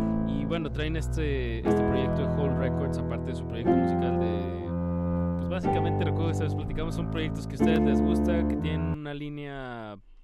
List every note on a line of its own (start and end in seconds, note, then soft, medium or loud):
0.00 0.61 A1 medium
0.00 0.64 E3 medium
0.00 0.65 A3 medium
0.00 0.65 C4 medium
0.00 0.65 E4 medium
0.65 1.60 B1 medium
1.65 3.55 E2 medium
1.65 3.63 B2 medium
1.65 3.64 E3 medium
1.65 3.64 G#3 medium
1.65 3.64 B3 medium
1.65 3.64 E4 medium
3.64 4.59 F2 medium
3.64 4.63 F3 medium
3.64 4.64 G3 medium
3.64 4.64 C4 medium
3.64 4.65 F4 medium
4.63 5.58 F2 medium
5.63 6.58 G1 medium
5.63 6.61 D3 medium
5.63 6.62 G3 medium
5.63 6.62 B3 medium
5.63 6.63 G4 medium
6.62 7.56 A1 medium
7.59 8.55 D2 medium
7.59 8.58 D3 medium
7.59 8.58 A3 medium
7.59 8.59 D4 medium
7.59 8.59 F4 medium
8.59 8.94 E2 medium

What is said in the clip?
Y bueno, traen este, este proyecto de Whole Records, aparte de su proyecto musical de... Pues básicamente recuerdo que esta vez platicamos, son proyectos que a ustedes les gusta, que tienen una línea,